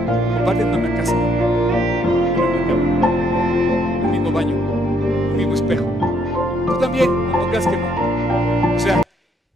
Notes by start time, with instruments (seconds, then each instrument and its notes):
Already playing: double bass F1, felt piano F2 F3 A3 F4 C5 G5 A5, string section F3 C5
0.07 double bass A#1, felt piano A#2 F5, string section D4, cello F4, marimba A#4
0.39 cello D4, felt piano F4 D5, marimba F5
0.57 marimba A#4
0.74 felt piano F3 A#3 D5, cello E4, marimba D5
0.90 marimba A#5
1.07 felt piano A#3 F4 D5 A#5, cello D4, marimba A#4
1.22 marimba D5
1.39 cello F4, felt piano F4 D5, marimba F5
1.55 marimba A#4
1.72 felt piano A#3 F4 D5, cello G4, marimba F5
1.88 marimba A#5
2.04 double bass F1, felt piano F2, string section C4, marimba F4, cello F4
2.36 felt piano F3 C5 C6, cello E4, marimba C5
2.54 marimba F4
2.68 felt piano A3 F4 C5, cello D4, marimba A4
2.86 marimba F5
3.01 felt piano A3 F4 C5 A5, cello C4, marimba F4
3.19 marimba A4
3.35 felt piano F4 C5, marimba C5
3.53 marimba F4
3.68 felt piano A3 F4 C5, marimba C5
3.85 marimba F5
4.01 double bass G1, felt piano G2 G5, string section G3 G4 D5, cello A#3, marimba G4
4.35 felt piano D4 A#4, marimba D5
4.51 marimba G4
4.67 felt piano A#3 D4 A#4, marimba A#4
4.84 marimba G5
5.01 felt piano A#3 D4 A#4, cello C4, marimba G4
5.19 marimba A#4
5.34 cello A#3, felt piano D4 A#4, marimba D5
5.51 marimba G4
5.68 felt piano A#2 D4 G4, cello A3, marimba D5
5.84 marimba G5
6.00 double bass F1, felt piano F2 A5, string section C4 F4 F5, marimba F4
6.34 felt piano F4 C5 C6, marimba C5
6.51 marimba F4
6.67 felt piano F3 F4 C5 D6, marimba A4
6.85 marimba F5
7.00 felt piano F3 F4 C5 C6, cello C4, marimba F4
7.16 marimba A4
7.33 felt piano F4 C5 A5, marimba C5
7.48 marimba F4
7.66 felt piano F3 F4 C5 A5, marimba C5
7.81 marimba F5
7.96 double bass A#1, felt piano A#2 A#5, cello D4, string section D4, marimba A#4
8.28 felt piano F4 D5 G5, marimba F5
8.44 marimba A#4
8.61 felt piano F3 F4 D5 A5, marimba D5
8.78 marimba A#5
8.95 felt piano F3 F4 D5 A#5, marimba A#4